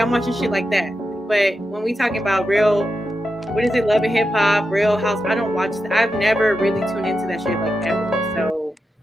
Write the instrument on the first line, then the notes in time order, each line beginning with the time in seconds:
grand piano
Already playing: C#2 F3 G#3 D4 F4 G#4 B4
0.13 G#4
0.26 F4
0.39 F#2 A3 C#4 F#4
0.99 F#3 A3 C#4
1.58 F#3 A3 C#4
2.09 A1 A2 C#5
2.32 D5
2.55 E3 A3 C#4 E5
2.80 C#5
3.04 E3 A3 C#4
3.25 E5
3.48 C#1 C#2 F#5
3.70 E5
3.92 E3 A3 C#4 F#5
4.15 G#5
4.39 E3 A3 C#4 A5
4.81 F#1 F#2 A4
5.03 B4
5.25 F#3 A3 C#4 C#5
5.45 A4
5.70 F#3 A3 C#4
5.91 C#5
6.12 A1 A2 D5
6.36 C#5
6.59 F#3 A3 C#4 D5
6.82 E5
7.04 F#3 A3 C#4 F#5
7.46 A1 A2 C#5
7.66 D5
7.89 F#3 A3 F#4 E5
8.12 C#5
8.37 F#3 A3 F#4